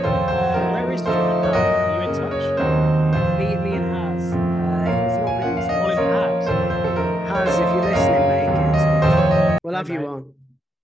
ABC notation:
X:1
M:3/4
L:1/16
Q:1/4=112
K:Fphr
V:1 name="Grand piano"
[F=Ac]2 c2 B4 [FAc]3 d | [GBe]6 d2 [EGc]4 | [Fc]4 [FB]4 z4 | [Bdf]3 a g f e2 [FBd]4 |
[F=Ac]2 c A B3 d [FAc]3 e | [Bdf]6 e2 [F=Ac] d e d |]
V:2 name="Grand piano" clef=bass
F,,4 [F,=A,E]4 [F,A,E]4 | G,,4 [D,B,D]4 [E,,G,C]4 | F,,4 [F,C]4 [F,,F,=A,C]4 | B,,4 [F,B,D]4 [F,B,D]4 |
F,,4 [F,=A,E]4 [F,A,E]4 | [G,,D,B,D]4 [E,,E,G,C]4 [F,,E,F,=A,]4 |]